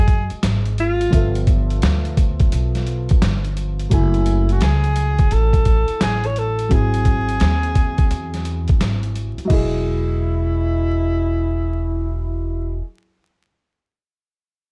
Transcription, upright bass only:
0, 0, Header, 1, 3, 480
1, 0, Start_track
1, 0, Key_signature, 4, "major"
1, 0, Tempo, 697674
1, 773, Time_signature, 4, 2, 24, 8
1, 10122, End_track
2, 0, Start_track
2, 0, Title_t, "Upright bass"
2, 0, Program_c, 0, 32
2, 0, Note_on_c, 0, 42, 90
2, 193, Note_off_c, 0, 42, 0
2, 301, Note_on_c, 0, 32, 91
2, 753, Note_off_c, 0, 32, 0
2, 775, Note_on_c, 0, 31, 90
2, 1230, Note_off_c, 0, 31, 0
2, 1258, Note_on_c, 0, 38, 83
2, 1712, Note_off_c, 0, 38, 0
2, 1739, Note_on_c, 0, 35, 83
2, 2113, Note_off_c, 0, 35, 0
2, 2221, Note_on_c, 0, 31, 93
2, 2673, Note_off_c, 0, 31, 0
2, 2696, Note_on_c, 0, 30, 90
2, 3151, Note_off_c, 0, 30, 0
2, 3178, Note_on_c, 0, 37, 81
2, 3632, Note_off_c, 0, 37, 0
2, 3657, Note_on_c, 0, 33, 86
2, 4032, Note_off_c, 0, 33, 0
2, 4137, Note_on_c, 0, 33, 83
2, 4592, Note_off_c, 0, 33, 0
2, 4617, Note_on_c, 0, 32, 94
2, 5071, Note_off_c, 0, 32, 0
2, 5100, Note_on_c, 0, 39, 83
2, 5553, Note_off_c, 0, 39, 0
2, 5577, Note_on_c, 0, 40, 89
2, 5952, Note_off_c, 0, 40, 0
2, 6057, Note_on_c, 0, 32, 84
2, 6432, Note_off_c, 0, 32, 0
2, 6537, Note_on_c, 0, 28, 82
2, 8805, Note_off_c, 0, 28, 0
2, 10122, End_track
3, 0, Start_track
3, 0, Title_t, "Muted upright bass strokes"
3, 215, Note_on_c, 9, 29, 46
3, 284, Note_off_c, 9, 29, 0
3, 2141, Note_on_c, 9, 29, 43
3, 2210, Note_off_c, 9, 29, 0
3, 5983, Note_on_c, 9, 29, 38
3, 6052, Note_off_c, 9, 29, 0
3, 6453, Note_on_c, 9, 29, 43
3, 6522, Note_off_c, 9, 29, 0
3, 10122, End_track
0, 0, End_of_file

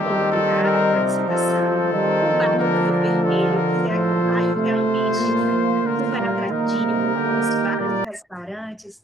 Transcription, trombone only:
0, 0, Header, 1, 2, 480
1, 0, Start_track
1, 0, Key_signature, -3, "major"
1, 0, Tempo, 651466
1, 944, Time_signature, 4, 2, 24, 8
1, 5928, End_track
2, 0, Start_track
2, 0, Title_t, "Trombone"
2, 0, Program_c, 0, 57
2, 0, Note_on_c, 0, 55, 79
2, 915, Note_off_c, 0, 55, 0
2, 945, Note_on_c, 0, 53, 82
2, 1415, Note_off_c, 0, 53, 0
2, 1426, Note_on_c, 0, 55, 77
2, 1661, Note_off_c, 0, 55, 0
2, 1672, Note_on_c, 0, 53, 82
2, 2849, Note_off_c, 0, 53, 0
2, 2873, Note_on_c, 0, 53, 77
2, 3327, Note_off_c, 0, 53, 0
2, 3352, Note_on_c, 0, 57, 80
2, 3823, Note_off_c, 0, 57, 0
2, 3834, Note_on_c, 0, 58, 69
2, 4537, Note_off_c, 0, 58, 0
2, 4553, Note_on_c, 0, 55, 69
2, 4793, Note_on_c, 0, 58, 76
2, 4804, Note_off_c, 0, 55, 0
2, 5267, Note_off_c, 0, 58, 0
2, 5271, Note_on_c, 0, 58, 70
2, 5735, Note_off_c, 0, 58, 0
2, 5744, Note_on_c, 0, 55, 69
2, 5928, Note_off_c, 0, 55, 0
2, 5928, End_track
0, 0, End_of_file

